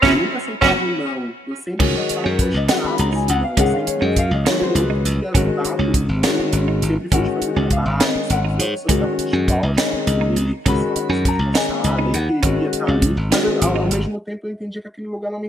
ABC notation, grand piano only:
X:1
M:6/8
L:1/16
Q:3/8=68
K:Abdor
V:1 name="Grand piano"
[G,CD]2 z2 [G,CD]2 z6 | z e d B c e g c' b a g f | g f d e f e d =c _c4 | z12 |
g4 f2 e2 g2 d2 | z12 | c'4 b2 a2 c'2 g2 | z12 |]
V:2 name="Grand piano"
z12 | [E,A,DG]4 z2 [E,A,DG]4 z2 | [E,A,DA]4 z2 [E,A,DG]4 z2 | [E,A,DG]4 z2 [E,A,DG]4 z2 |
[E,A,DG]4 z2 [E,A,DA]4 z2 | [E,A,DG]4 z2 [E,A,DE]4 z2 | [E,A,DG]4 z2 [E,A,DE]4 z2 | [E,A,DG]4 z2 [E,A,DG]4 z2 |]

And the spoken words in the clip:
Eu nunca aceitava o um não. Eu sempre, de fato, questionava esse não. Eu sempre fui também muito de ajudar todo mundo, sempre fui de fazer trabalho trabalho, sempre fui uma pessoa que estava disposta a aprender, de ser uma pessoa esforçada e queria estar ali, mas ao, ao mesmo tempo eu entendia que aquele lugar não me